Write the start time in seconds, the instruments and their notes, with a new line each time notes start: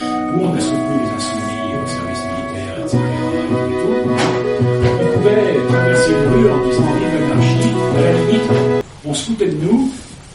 Already playing: harp B2 F#3 B3 D#4 B4, clarinet B3, oboe D#5, flute section F#5
0.09 harp D#5
0.28 harp B4
0.47 harp D#4
0.63 harp B2, oboe C#5, flute section E5
0.85 harp E4
1.04 harp C#5
1.23 harp E5
1.42 harp C#5
1.60 harp E4
1.80 harp B2
1.99 harp G#3
2.19 harp C#5
2.37 harp E5
2.57 harp C#5
2.77 harp B2 E4
2.81 harp D#4
2.86 harp F#4
2.90 cello section B2, clarinet D#4, harp B4, violin section D#5
2.95 viola section B3, violin section B4
3.13 viola section B3, violin section B4 D#5
3.31 viola section B3, clarinet E4, violin section B4 D#5
3.49 cello section B2, viola section B3, clarinet F#4, violin section B4 D#5
3.69 viola section B3, violin section B4 D#5
3.88 viola section B3, violin section B4 D#5
4.05 cello section B2, viola section B3, clarinet F#4, violin section B4 D#5
4.25 viola section B3, violin section B4 D#5
4.44 viola section B3, clarinet G#4, violin section B4 D#5
4.61 cello section B2, viola section B3, clarinet F#4, violin section B4 D#5
4.80 viola section B3, violin section B4 D#5
4.98 viola section B3, clarinet A#4, violin section B4 D#5
5.17 cello section B2, viola section B3, clarinet G#4, violin section B4 D#5
5.35 viola section B3, violin section B4 D#5
5.54 viola section B3, clarinet F#4, violin section B4 D#5
5.72 cello section B2, viola section B3, clarinet B4, violin section B4 D#5
5.90 viola section B3, violin section B4 D#5
6.06 viola section B3, clarinet G#4, violin section D#5
6.11 violin section B4
6.26 cello section B2, viola section B3, clarinet F#4, violin section B4 D#5
6.43 viola section B3, violin section D#5
6.47 violin section B4
6.62 viola section B3, violin section D#5
6.67 violin section B4
6.81 cello section B2, viola section B3, clarinet D#4, violin section B4 D#5
7.00 viola section B3, violin section B4 D#5
7.19 harp B2, viola section B3, violin section B4 D#5
7.25 harp E4
7.30 harp B3
7.37 cello section B2, timpani B2, viola section B3, clarinet E4, violin section B4 E5
7.56 viola section B3, violin section B4 E5
7.74 viola section B3, clarinet F#4, violin section B4 E5
7.93 cello section B2, viola section B3, clarinet G#4, violin section B4 E5
8.11 viola section B3, violin section B4 E5
8.30 viola section B3, violin section B4 E5
8.48 cello section B2, viola section B3, clarinet G#4, violin section B4 E5
8.67 viola section B3, violin section B4 E5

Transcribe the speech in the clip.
où on a soutenu les insoumis au service militaire, etc., et tout et tout, hein, on pouvait traverser une rue en disant vive l'anarchie, à la limite, on se foutait de nous,